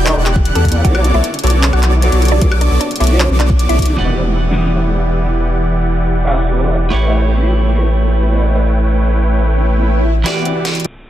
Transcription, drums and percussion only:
0.06 clap, closed hi-hat
0.26 clap, closed hi-hat
0.36 kick
0.45 closed hi-hat
0.55 closed hi-hat
0.65 kick, closed hi-hat
0.68 closed hi-hat
0.72 closed hi-hat
0.85 kick, closed hi-hat
0.95 high woodblock
1.04 closed hi-hat
1.24 closed hi-hat
1.34 closed hi-hat
1.39 closed hi-hat
1.44 closed hi-hat
1.47 closed hi-hat
1.50 closed hi-hat
1.63 clap, closed hi-hat
1.73 high woodblock
1.83 clap, closed hi-hat
2.02 closed hi-hat
2.12 closed hi-hat
2.22 closed hi-hat
2.25 closed hi-hat
2.28 closed hi-hat
2.41 kick, closed hi-hat
2.52 high woodblock
2.61 closed hi-hat
2.81 closed hi-hat
2.91 closed hi-hat
2.96 closed hi-hat
3.00 closed hi-hat
3.04 closed hi-hat
3.07 closed hi-hat
3.20 clap, closed hi-hat
3.40 clap, closed hi-hat
3.50 kick
3.59 closed hi-hat
3.69 closed hi-hat
3.79 kick, closed hi-hat
3.82 closed hi-hat
3.86 closed hi-hat
10.26 snare, closed hi-hat
10.45 closed hi-hat
10.65 snare, closed hi-hat
10.75 closed hi-hat
10.80 closed hi-hat

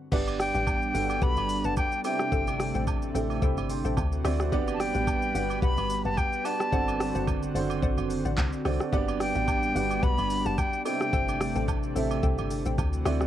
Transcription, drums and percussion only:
0.12 kick, crash, shaker
0.27 high agogo, shaker
0.40 cross-stick, open hi-hat, shaker
0.54 shaker
0.67 kick, high agogo, low woodblock, shaker
0.82 shaker
0.95 open hi-hat, shaker
1.10 high agogo, shaker
1.22 kick, shaker
1.37 high agogo, shaker
1.49 open hi-hat, shaker
1.64 shaker
1.77 kick, high agogo, low woodblock, shaker
1.92 shaker
2.04 open hi-hat, high agogo, shaker
2.19 cross-stick, shaker
2.32 kick, shaker
2.47 high agogo, shaker
2.60 cross-stick, open hi-hat, shaker
2.74 shaker
2.87 kick, high agogo, low woodblock, shaker
3.02 shaker
3.15 open hi-hat, shaker
3.30 high agogo, shaker
3.42 kick, shaker
3.57 high agogo, shaker
3.70 open hi-hat, shaker
3.85 shaker
3.97 kick, high agogo, low woodblock, shaker
4.12 shaker
4.25 cross-stick, open hi-hat, high agogo, shaker
4.40 cross-stick, shaker
4.52 kick, shaker
4.68 high agogo, shaker
4.80 cross-stick, open hi-hat, shaker
4.94 shaker
5.07 kick, high agogo, low woodblock, shaker
5.22 shaker
5.35 open hi-hat, shaker
5.50 high agogo, shaker
5.62 kick, shaker
5.77 high agogo, shaker
5.90 open hi-hat, shaker
6.05 shaker
6.17 kick, high agogo, low woodblock, shaker
6.33 shaker
6.45 open hi-hat, high agogo, shaker
6.60 cross-stick, shaker
6.73 kick, shaker
6.88 high agogo, shaker
7.00 cross-stick, open hi-hat, shaker
7.15 shaker
7.27 kick, high agogo, low woodblock, shaker
7.43 shaker
7.56 open hi-hat, shaker
7.70 high agogo, shaker
7.83 kick, shaker
7.98 high agogo, shaker
8.10 open hi-hat, shaker
8.25 shaker
8.37 kick, clap, high agogo, low woodblock, shaker
8.53 shaker
8.65 cross-stick, open hi-hat, high agogo, shaker
8.80 cross-stick, shaker
8.93 kick, shaker
9.08 high agogo, shaker
9.20 cross-stick, open hi-hat, shaker
9.35 shaker
9.48 kick, high agogo, low woodblock, shaker
9.63 shaker
9.76 open hi-hat, shaker
9.91 high agogo, shaker
10.03 kick, shaker
10.18 high agogo, shaker
10.30 open hi-hat, shaker
10.46 shaker
10.58 kick, high agogo, low woodblock, shaker
10.73 shaker
10.85 open hi-hat, high agogo, shaker
11.01 cross-stick, shaker
11.13 kick, shaker
11.29 high agogo, shaker
11.41 cross-stick, open hi-hat, shaker
11.55 shaker
11.68 kick, high agogo, low woodblock, shaker
11.83 shaker
11.96 open hi-hat, shaker
12.11 high agogo, shaker
12.23 kick, shaker
12.38 high agogo, shaker
12.50 open hi-hat, shaker
12.66 shaker
12.78 kick, high agogo, low woodblock, shaker
12.93 shaker
13.05 cross-stick, open hi-hat, high agogo, shaker
13.21 cross-stick, shaker

